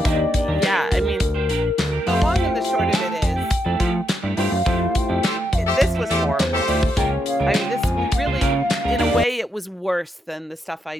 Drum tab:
HH |x-x-x-x-x-x-x-o-|x-x-x-x-x-x-x-o-|x-x-x-x-x-x-x-o-|x-x-x-x-x-x-x-o-|
CP |----x-------x---|----x-------x---|----x-------x---|----x-------x---|
SD |----o-------o---|----o-------o---|----o-------o---|----o-------o---|
BD |o-o---o-o------o|o-----o-o-o-----|o-o---o-o------o|o-----o-o-o-----|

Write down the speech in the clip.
yeah, I mean, the long and the short of it is it, this was horrible. I mean, this, we really, in a way, it was worse than the stuff I